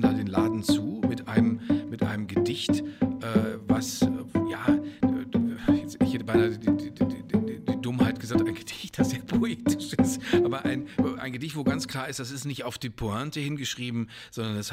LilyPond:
\new Staff \with { instrumentName = "Nylon-string guitar" } { \time 12/8 \key f \major \tempo 4. = 121 c'4 e'4 d'4 c'4 bes4 d'4 | r4 f'4 d'4 c'4 a4 c'4 | c'4 e'4 d'4 c'4 bes4 d'4 | c'4 f'4 d'4 c'4 a4 c'4 |
c'4 e'4 r4 c'4 bes4 d'4 | c'4 f'4 d'4 c'4 r4 c'4 | }